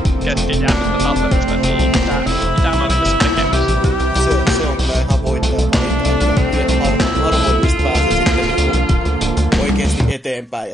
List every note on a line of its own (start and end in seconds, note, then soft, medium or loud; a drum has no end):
0.00 2.54 F3 medium
0.00 2.54 C4 medium
0.05 0.17 F1 loud
0.05 5.07 C3 medium
0.05 2.56 A3 medium
0.05 kick loud
0.05 closed hi-hat medium
0.21 0.32 F1 medium
0.21 closed hi-hat soft
0.37 0.48 F1 medium
0.37 closed hi-hat loud
0.53 0.64 F1 medium
0.53 closed hi-hat medium
0.68 0.80 F1 loud
0.68 1.28 D4 medium
0.68 1.33 D4 medium
0.68 kick loud
0.68 snare loud
0.68 clap loud
0.68 closed hi-hat medium
0.84 0.96 F1 medium
0.84 closed hi-hat soft
1.00 1.11 F1 medium
1.00 closed hi-hat loud
1.16 1.27 F1 medium
1.16 closed hi-hat medium
1.31 1.43 F1 loud
1.31 1.61 C4 loud
1.31 1.63 C4 medium
1.31 kick loud
1.31 closed hi-hat medium
1.47 1.59 F1 medium
1.47 closed hi-hat soft
1.63 1.75 F1 medium
1.63 2.22 C4 loud
1.63 2.28 C4 medium
1.63 closed hi-hat loud
1.79 1.90 C2 medium
1.79 closed hi-hat medium
1.94 2.06 F1 loud
1.94 kick loud
1.94 snare loud
1.94 clap medium
1.94 closed hi-hat medium
2.11 2.22 F1 medium
2.11 closed hi-hat soft
2.26 2.38 F1 loud
2.26 2.85 E4 loud
2.26 2.89 E4 loud
2.26 open hi-hat medium
2.42 2.54 F1 medium
2.42 closed hi-hat medium
2.58 2.69 C2 loud
2.58 5.08 E3 medium
2.58 5.08 G3 medium
2.58 5.08 E4 medium
2.58 kick loud
2.58 closed hi-hat medium
2.73 2.85 C2 medium
2.73 closed hi-hat soft
2.89 3.01 C2 medium
2.89 3.49 E4 loud
2.89 3.54 E4 loud
2.89 closed hi-hat medium
3.05 3.17 G1 medium
3.05 closed hi-hat medium
3.21 3.32 C2 loud
3.21 kick loud
3.21 snare loud
3.21 clap loud
3.21 closed hi-hat medium
3.36 3.48 G1 medium
3.36 snare soft
3.36 closed hi-hat soft
3.52 3.64 C2 loud
3.52 3.82 G4 loud
3.52 3.84 G4 loud
3.52 closed hi-hat medium
3.68 3.80 A#1 medium
3.68 closed hi-hat medium
3.84 3.96 C2 loud
3.84 4.75 G4 loud
3.84 kick loud
3.84 closed hi-hat medium
4.00 4.11 C2 medium
4.00 closed hi-hat soft
4.15 4.27 C2 medium
4.15 closed hi-hat medium
4.31 4.43 C2 medium
4.31 closed hi-hat medium
4.47 4.59 C2 loud
4.47 kick loud
4.47 snare loud
4.47 clap loud
4.47 closed hi-hat medium
4.63 4.75 C2 medium
4.63 closed hi-hat soft
4.79 4.90 C2 loud
4.79 open hi-hat loud
4.95 5.06 C2 medium
4.95 closed hi-hat medium
5.10 5.22 C2 loud
5.10 7.61 C3 medium
5.10 10.11 F3 medium
5.10 7.61 A3 medium
5.10 10.11 A4 medium
5.10 kick loud
5.10 closed hi-hat medium
5.26 5.38 C2 medium
5.26 closed hi-hat soft
5.42 5.54 C2 loud
5.42 closed hi-hat medium
5.58 5.69 C2 medium
5.58 closed hi-hat medium
5.74 5.85 C2 loud
5.74 6.33 D4 loud
5.74 6.39 D4 loud
5.74 kick loud
5.74 snare loud
5.74 clap loud
5.74 closed hi-hat medium
5.90 6.01 C2 medium
5.90 closed hi-hat soft
6.05 6.17 C2 loud
6.05 closed hi-hat medium
6.20 6.32 C2 medium
6.20 closed hi-hat medium
6.37 6.48 C2 loud
6.37 6.66 C4 loud
6.37 6.68 C4 loud
6.37 kick loud
6.37 closed hi-hat medium
6.52 6.64 C2 medium
6.52 closed hi-hat soft
6.68 6.80 C2 loud
6.68 6.98 C4 medium
6.68 7.02 C4 medium
6.68 closed hi-hat loud
6.84 6.96 G1 medium
6.84 closed hi-hat medium
7.00 7.11 C2 loud
7.00 7.59 E4 loud
7.00 7.65 E4 loud
7.00 kick loud
7.00 snare loud
7.00 clap loud
7.00 closed hi-hat medium
7.15 7.27 C2 medium
7.15 closed hi-hat soft
7.32 7.43 C2 loud
7.32 open hi-hat loud
7.47 7.59 C2 medium
7.47 closed hi-hat medium
7.63 7.75 D2 loud
7.63 10.11 D3 medium
7.63 10.11 A#3 medium
7.63 9.49 F4 loud
7.63 9.53 F4 loud
7.63 kick loud
7.63 closed hi-hat medium
7.79 7.90 D2 medium
7.79 closed hi-hat soft
7.95 8.06 D2 medium
7.95 closed hi-hat loud
8.11 8.22 D1 medium
8.11 closed hi-hat medium
8.26 8.38 D2 loud
8.26 kick loud
8.26 snare loud
8.26 clap loud
8.26 closed hi-hat medium
8.42 8.54 D1 medium
8.42 snare soft
8.42 closed hi-hat soft
8.58 8.69 D2 medium
8.58 closed hi-hat loud
8.73 8.85 C2 medium
8.73 closed hi-hat medium
8.89 9.01 D1 loud
8.89 kick loud
8.89 closed hi-hat medium
9.05 9.17 D2 medium
9.05 closed hi-hat soft
9.21 9.33 D1 loud
9.21 closed hi-hat loud
9.37 9.48 D2 medium
9.37 closed hi-hat medium
9.52 9.64 D1 loud
9.52 kick loud
9.52 snare loud
9.52 clap medium
9.52 closed hi-hat medium
9.52 high tom medium
9.68 9.80 C2 medium
9.68 closed hi-hat soft
9.68 high tom medium
9.84 9.96 D2 loud
9.84 open hi-hat medium
10.00 10.11 D2 medium
10.00 closed hi-hat medium
10.00 mid tom medium